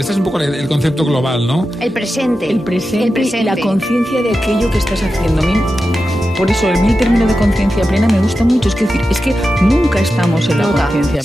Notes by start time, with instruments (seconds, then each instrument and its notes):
Already playing: string machine A4
0.02 string machine A#2 F3 D5, tine electric piano A#3 D4 F4
0.06 tine electric piano A4 D5
2.16 string machine C3 A#3 F4, tine electric piano A#3 D4 F4
2.21 tine electric piano G4 C5
3.82 pedal steel guitar D5
4.30 string machine F3 G4 A4 E5, tine electric piano G3 C4 E4, kick, open hi-hat, claves, shaker
4.35 tine electric piano F4 A4, pedal steel guitar E5
4.48 open hi-hat, shaker
4.61 analog synth bass F1, pedal steel guitar C5, shaker
4.74 kick, open hi-hat, claves, shaker
4.87 finger snap, open hi-hat, shaker
5.01 open hi-hat, shaker
5.11 analog synth bass F1, tine electric piano G3 C4 E4, claves, shaker
5.16 tine electric piano F4 A4
5.28 kick, open hi-hat, shaker
5.41 pedal steel guitar D5, kick, open hi-hat, shaker
5.55 analog synth bass A1, open hi-hat, claves, shaker
5.68 analog synth bass C2, shaker
5.81 analog synth bass F2, open hi-hat, shaker
5.94 pedal steel guitar C5, finger snap, open hi-hat, claves, shaker
6.08 open hi-hat, shaker
6.22 analog synth bass F2, shaker
6.35 open hi-hat, claves, shaker
6.45 tine electric piano G3 C4 E4, kick, open hi-hat, shaker
6.50 tine electric piano F4 A4, pedal steel guitar A4
6.62 open hi-hat, shaker
6.75 analog synth bass F1, claves, shaker
6.89 kick, open hi-hat, shaker
7.02 pedal steel guitar G4, finger snap, open hi-hat, shaker
7.16 open hi-hat, claves, shaker
7.26 analog synth bass F1, tine electric piano G3 C4 E4, shaker
7.30 tine electric piano F4 A4
7.42 kick, open hi-hat, shaker
7.55 kick, open hi-hat, claves, shaker
7.69 analog synth bass A1, open hi-hat, shaker
7.82 analog synth bass C2, shaker
7.96 analog synth bass F2, open hi-hat, claves, shaker
8.09 finger snap, open hi-hat, shaker
8.23 open hi-hat, shaker
8.36 analog synth bass F2, kick, claves, shaker
8.50 open hi-hat, shaker
8.59 tine electric piano A#3 D4 F4, string machine A#3 D4 A5, kick, open hi-hat, shaker
8.64 tine electric piano D5 A5
8.76 open hi-hat, claves, shaker
8.89 analog synth bass A#1, pedal steel guitar A#4, shaker
9.03 kick, open hi-hat, shaker
9.16 finger snap, open hi-hat, claves, shaker
9.30 open hi-hat, shaker
9.40 analog synth bass A#1, tine electric piano A#3 D4 F4, shaker
9.44 tine electric piano A4 D5, pedal steel guitar D5
9.57 kick, open hi-hat, claves, shaker
9.69 pedal steel guitar C5, kick, open hi-hat, shaker
9.83 analog synth bass D2, open hi-hat, shaker
9.96 analog synth bass F2, claves, shaker
10.10 analog synth bass A#2, open hi-hat, shaker
10.23 finger snap, open hi-hat, shaker
10.37 open hi-hat, claves, shaker
10.50 analog synth bass A#2, pedal steel guitar A#4, shaker
10.64 open hi-hat, shaker
10.73 string machine C3 F4, tine electric piano A#3 D4 F4, kick, open hi-hat, claves, shaker
10.78 tine electric piano G4 C5
10.90 open hi-hat, shaker
11.03 analog synth bass C2, shaker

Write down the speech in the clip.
Este es un poco el, concepto global, ¿no? El presente. El presente, y la conciencia de aquello que estás haciendo. A mí, por eso, el mil término de conciencia plena me gusta mucho. Es que, decir, es que nunca estamos en la conciencia plena.